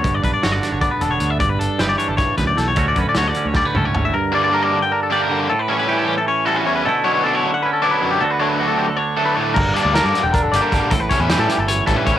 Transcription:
<<
  \new Staff \with { instrumentName = "Clean electric guitar" } { \time 7/8 \key g \lydian \tempo 4 = 155 cis''16 d''16 b'16 d''16 cis''16 d''8 cis''16 d''16 b'16 a'16 cis''8 e''16 | d''16 b'16 a'8 b'16 d''16 cis''16 a'16 cis''8 b'16 d''16 a'16 cis''16~ | cis''16 d''16 b'16 d''16 cis''16 d''8 cis''16 d''16 b'16 a'16 cis''8 e''16 | bes'8 d''16 d''16 bes'16 d''8 g''16 bes'16 a'16 d''16 bes'8 g'16 |
a'16 b'16 cis''16 b'8 a'16 g'16 a'16 cis''8 a'16 b'16 cis''16 b'16 | a'8 cis''16 cis''16 a'16 cis''8 fis''16 b'16 a'16 d''16 b'8 g'16 | a'16 b'16 cis''16 b'8 a'16 g'16 a'16 cis''8 a'16 b'16 cis''16 b'16 | bes'8 d''16 d''16 bes'16 d''8 g''16 bes'16 a'16 d''16 bes'8 g'16 |
a'16 b'16 cis''16 b'8 a'16 g'16 a'16 cis''8 a'16 b'16 cis''16 r16 | }
  \new Staff \with { instrumentName = "Clean electric guitar" } { \time 7/8 \key g \lydian << { r8 d'8 fis'8 d'8 b8 d'4 | r8 d'8 g'8 d'2 | <d a cis' fis'>8 cis'8 fis'8 cis'8 g16 a16 cis'4 | r8 d'8 bes'4 d'8 g'4 |
r8 cis'8 g'4 cis'8 fis'4 | <d a cis' e'>8 cis'8 d'16 e'8. cis'8 e'4 | <d b d' fis'>8 d'8 fis'4 d'8 a'4 | r8 d'8 bes'4 d'8 g'4 |
r8 cis'8 g'2~ g'8 | } \\ { g,4 d4. d4 | g,4 e4 g,8 fis,8 e,8 | d,4 d4. a,4 | g,4. d4. d8 |
a,4. e4. e,8 | b,4. d4. fis,8 | d,4. d4. a,8 | g,4. d4. d8 |
a,4. e8 fis,8 g,8 a,8 | } >> }
  \new Staff \with { instrumentName = "Overdriven electric guitar" } { \clef bass \time 7/8 \key g \lydian r2. r8 | r2. r8 | r2. r8 | r8 <d g bes d'>8 <d g bes d'>8 r4 <d g bes d'>8 <d g bes d'>8 |
r8 <e g cis' e'>8 <e g cis' e'>8 r4 <e g cis' e'>8 <e g cis' e'>8 | r8 <b, fis b d'>8 <b, fis b d'>8 r4 <b, fis b d'>8 <b, fis b d'>8 | r8 <d fis a d'>8 <d fis a d'>8 r4 <d fis a d'>8 <d fis a d'>8 | r8 <d g bes d'>8 <d g bes d'>8 r4 <d g bes d'>8 <d g bes d'>8 |
r8 <e g cis' e'>8 <e g cis' e'>8 r4 <e g cis' e'>8 <e g cis' e'>8 | }
  \new Staff \with { instrumentName = "Picked electric bass" } { \clef bass \time 7/8 \key g \lydian g,,8 b,,16 r16 g,,8 r16 g,,8 r16 e,,8 d,8 | g,,8 g,,16 r16 g,,8 r16 g,,8 r16 d,8 b,,8 | d,8 fis,16 r16 d,8 r16 d,8 r16 cis,8 gis,,8 | r2. r8 |
r2. r8 | r2. r8 | r2. r8 | g,,8 r16 d,8 g,16 r16 e,,8. g,,16 r16 g,,16 r16 |
a,,8 r16 e,8 a,16 r16 g,,8. a,,16 r16 a,,16 r16 | }
  \new DrumStaff \with { instrumentName = "Drums" } \drummode { \time 7/8 <hh bd>8 <hh bd>8 <hh sn>8 <hh sn>8 <hh bd>8 hh8 hh8 | <hh bd>8 hh8 <hh sn>8 hh8 <hh bd sn>8 <hh bd sn>8 <hh sn>8 | <hh bd>8 <hh bd>8 <hh sn>8 hh8 <bd sn>8 toml8 tomfh8 | r4 r4 r4. |
r4 r4 r4. | r4 r4 r4. | r4 r4 r4. | <cymc bd>8 hh8 <hh sn>8 <hh sn>8 <hh bd>8 hh8 <hh bd>8 |
<hh bd>8 <hh bd>8 <hh sn>8 <hh sn>8 hh8 <hh bd sn>8 <hh bd>8 | }
>>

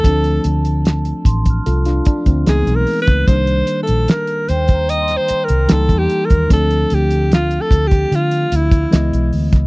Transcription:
<<
  \new Staff \with { instrumentName = "Vibraphone" } { \time 4/4 \key d \phrygian \tempo 4 = 74 a''4. c'''16 f'''2 r16 | r4. g''16 bes''16 c'''2 | r1 | }
  \new Staff \with { instrumentName = "Alto saxophone" } { \time 4/4 \key d \phrygian a'8 r2 r8 \tuplet 3/2 { aes'8 bes'8 ces''8 } | \tuplet 3/2 { c''4 a'8 } bes'8 c''8 \tuplet 3/2 { ees''8 c''8 bes'8 a'8 g'8 ais'8 } | a'8 g'8 \tuplet 3/2 { f'8 a'8 g'8 } f'8 e'4 r8 | }
  \new Staff \with { instrumentName = "Tine electric piano" } { \time 4/4 \key d \phrygian r2 <f' a'>16 <d' f'>16 d'16 <a c'>8 r8. | r1 | r1 | }
  \new Staff \with { instrumentName = "Tine electric piano" } { \time 4/4 \key d \phrygian <f a c' d'>2. <ees fes aes ces' ees'>4 | <ees g bes d'>2. <e g ais ees'>4 | <f a c' d'>2. <fes aes ces' ees''>4 | }
  \new Staff \with { instrumentName = "Fingered electric bass" } { \clef bass \time 4/4 \key d \phrygian d,8 d,4 a,,8 c,8 r16 d,16 des,16 ces,16 r16 des,16 | c,8 r16 bes,,16 r8 ees,4 r16 c,16 cis,16 e,16 r16 ees,16 | d,8 d,4 d,8 d8 d,8 des,16 ces,16 d,16 des,16 | }
  \new DrumStaff \with { instrumentName = "Drums" } \drummode { \time 4/4 <hh bd>16 hh16 hh16 hh16 <hh sn>16 hh16 <hh bd>16 <hh bd>16 hh16 <hh sn>16 <hh bd>16 <hh bd>16 <hh sn>16 hh16 hho16 <hh bd sn>16 | <hh bd>16 hh16 hh16 hh16 <hh sn>16 hh16 hh16 <hh bd>16 hh16 <hh sn>16 hh16 hh16 <hh sn>16 <hh bd>16 hh16 <hh bd>16 | <hh bd>16 hh16 hh16 hh16 <hh sn>16 hh16 <hh bd>16 <hh bd>16 hh16 hh16 hh16 <hh bd>16 <hh sn>16 hh16 hho16 <hh bd sn>16 | }
>>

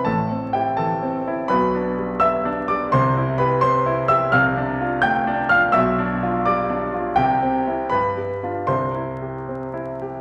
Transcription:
\new Staff \with { instrumentName = "Grand piano" } { \time 6/8 \key c \major \tempo 4. = 84 << { <a' a''>4 <g' g''>8 <a' a''>4. | <b' b''>4. <e'' e'''>4 <d'' d'''>8 | <c'' c'''>4 <b' b''>8 <c'' c'''>4 <e'' e'''>8 | <f'' f'''>4. <g'' g'''>4 <f'' f'''>8 |
<e'' e'''>4. <d'' d'''>8 r4 | <g' g''>4. <b' b''>4. | <c'' c'''>2~ <c'' c'''>8 r8 | } \\ { <a,, a,>8 c'8 e'8 e8 c'8 e'8 | <b,, b,>8 d'8 g8 b8 d'8 g8 | <c, c>8 e'8 g'8 c'8 e'8 g'8 | <c, c>8 d'8 f'8 a8 d'8 f'8 |
<b,, b,>8 d'8 f'8 g8 d'8 f'8 | <c, c>8 c'8 <c' e'>8 g,8 g8 <d' f'>8 | <c, c>8 e'8 g'8 c'8 e'8 g'8 | } >> }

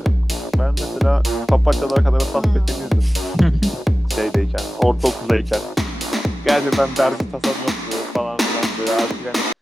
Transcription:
<<
  \new Staff \with { instrumentName = "Detuned saw bass" } { \clef bass \time 4/4 \key ges \lydian \tempo 4 = 126 r8 bes,,8 r8 bes,,8 r8 bes,8 r8 bes,,8 | r8 ges,,8 r8 ges,,8 r8 ges,8 r8 ges,,8 | r8 aes,,8 r8 aes,,8 r8 aes,,8 r8 aes,,8 | r8 bes,,8 r8 bes,,8 r8 bes,8 r8 bes,,8 |
r8 bes,,8 r8 bes,,8 r8 bes,8 r8 bes,,8 | }
  \new DrumStaff \with { instrumentName = "Drums" } \drummode { \time 4/4 bd8 hho8 bd8 hho8 bd8 hho8 bd8 hho8 | bd8 hho8 bd8 hho8 bd8 hho8 bd8 hho8 | bd8 hho8 bd8 hho8 bd8 hho8 bd8 hho8 | <bd sn>8 hho16 sn16 bd8 <hho sn>8 <bd sn>8 hho8 bd8 <hho sn>8 |
<bd sn>8 hho8 bd8 <hho sn>8 <bd sn>8 hho16 sn16 bd8 <hho sn>8 | }
>>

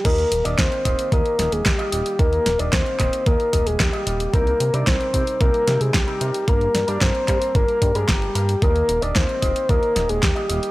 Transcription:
<<
  \new Staff \with { instrumentName = "Soft synth lead" } { \time 4/4 \key ees \major \tempo 4 = 112 bes'8. d''16 c''4 bes'8. aes'16 g'4 | bes'8. d''16 c''4 bes'8. aes'16 g'4 | bes'8. d''16 c''4 bes'8. aes'16 g'4 | bes'8. d''16 c''4 bes'8. aes'16 g'4 |
bes'8. d''16 c''4 bes'8. aes'16 g'4 | }
  \new Staff \with { instrumentName = "Clean electric guitar" } { \time 4/4 \key ees \major <ees bes f' g' ees''>8 r16 <ees bes f' g' ees''>8. <ees bes f' g' ees''>8 <ees bes f' g' ees''>8 <ees bes f' g' ees''>8 r16 <ees bes f' g' ees''>16 <ees bes f' g' ees''>8 | <ees bes f' g' ees''>8 r16 <ees bes f' g' ees''>8. <ees bes f' g' ees''>8 <ees bes f' g' ees''>8 <ees bes f' g' ees''>8 r16 <ees bes f' g' ees''>16 <c bes f' g' ees''>8 | <c g c' ees' bes'>8 r16 <c g c' ees' bes'>8. <c g c' ees' bes'>8 <c g c' ees' bes'>8 <c g c' ees' bes'>8 r16 <c g c' ees' bes'>16 <g, g c' ees' bes'>8 | <g, g bes d' bes'>8 r16 <g, g bes d' bes'>8. <g, g bes d' bes'>8 <g, g bes d' bes'>8 r16 <g, g bes d' bes'>8. <g bes d' bes'>16 r16 |
<ees bes f' g' ees''>8 r16 <ees bes f' g' ees''>8. <ees bes f' g' ees''>8 <ees bes f' g' ees''>8 <ees bes f' g' ees''>8 r16 <ees bes f' g' ees''>16 <ees bes f' g' ees''>8 | }
  \new Staff \with { instrumentName = "Analog synth bass" } { \clef bass \time 4/4 \key ees \major ees,8 ees,,16 ees,,16 ees,16 r16 ees,,16 r16 ees,16 r16 ees,,16 ees,,16 ees,16 r16 ees,,16 r16 | ees,8 ees,,16 ees,,16 ees,16 r16 ees,,16 r16 ees,16 r16 ees,,16 ees,,16 ees,16 r16 ees,,8 | c,8 c16 c16 c,16 r16 c16 r16 c,16 r16 c16 c16 c,16 r16 c16 r16 | g,,8 g,16 g,16 g,,16 r16 g,16 r16 g,,16 r16 g,16 g,16 g,,8 g,8 |
ees,8 ees,,16 ees,,16 ees,16 r16 ees,,16 r16 ees,16 r16 ees,,16 ees,,16 ees,16 r16 ees,,16 r16 | }
  \new DrumStaff \with { instrumentName = "Drums" } \drummode { \time 4/4 <cymc hh bd>16 hh16 hh16 hh16 <hc hh bd sn>16 hh16 <hh bd>16 hh16 <hh bd>16 hh16 <hh sn>16 hh16 <hc hh bd sn>16 hh16 hh16 hh16 | <hh bd>16 hh16 <hh sn>16 hh16 <hc hh bd sn>16 hh16 <hc hh bd>16 hh16 <hh bd>16 hh16 <hh bd>16 hh16 <hc hh bd sn>16 hh16 hh16 hh16 | <hh bd>16 hh16 hh16 hh16 <hc hh bd sn>16 hh16 <hh bd>16 hh16 <hh bd>16 hh16 <hh sn>16 hh16 <hc hh bd sn>16 hh16 hh16 hh16 | <hh bd>16 hh16 <hh sn>16 hh16 <hc hh bd sn>16 hh16 <hc hh bd>16 hh16 <hh bd>16 hh16 <hh bd>16 hh16 <hc hh bd sn>16 hh16 hh16 hh16 |
<hh bd>16 hh16 hh16 hh16 <hc hh bd sn>16 hh16 <hh bd>16 hh16 <hh bd>16 hh16 <hh sn>16 hh16 <hc hh bd sn>16 hh16 hh16 hh16 | }
>>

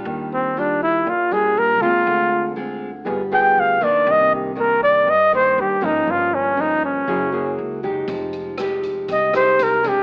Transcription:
<<
  \new Staff \with { instrumentName = "Flugelhorn" } { \time 4/4 \key ees \major \tempo 4 = 120 r8 c'8 d'8 fes'8 f'8 aes'8 bes'8 f'8~ | f'4 r4. g''8 f''8 d''8 | ees''8 g'8 bes'8 d''8 ees''8 c''8 g'8 ees'8 | f'8 des'8 ees'8 des'4. r4 |
r2 ees''8 c''8 bes'8 g'8 | }
  \new Staff \with { instrumentName = "Nylon-string guitar" } { \time 4/4 \key ees \major << { <g d' f'>4 <g d' f'>4 r8 <g d' f'>4 <aes c' f'>8~ | <aes c' f'>4 <aes c' f'>8 r8 <b f' aes'>8 <b f' aes'>4 <ees bes d'>8~ | <ees bes d'>4 <ees bes d'>4 r8 <ees bes d'>4 <f bes des'>8~ | <f bes des'>4 <f bes des'>4 <bes fes' aes'>8 <bes fes' aes'>4 <aes ees' g'>8~ |
<aes ees' g'>4 <aes ees' g'>4. <aes ees' g'>4 <aes c' d'>8 | } \\ { ees2 bes,2 | d2 g2 | c2 g,2 | g,2 ges2 |
f2 c2 | } >> }
  \new Staff \with { instrumentName = "Upright bass" } { \clef bass \time 4/4 \key ees \major ees,2 bes,,4 bes,,8 ees,8 | d,2 g,,4 d,8 b,,8 | c,2 g,4 g,8 aes,,8 | g,,2 ges,,4 des,8 ges,,8 |
f,,2 c,4 c,8 f,,8 | }
  \new DrumStaff \with { instrumentName = "Drums" } \drummode { \time 4/4 r4 r4 r4 r4 | r4 r4 r4 r4 | r4 r4 r4 r4 | r4 r4 r4 r4 |
<hh bd>8 hh8 <hh ss>8 <hh bd>8 <hh bd>8 <hh ss>8 hh8 <hh bd>8 | }
>>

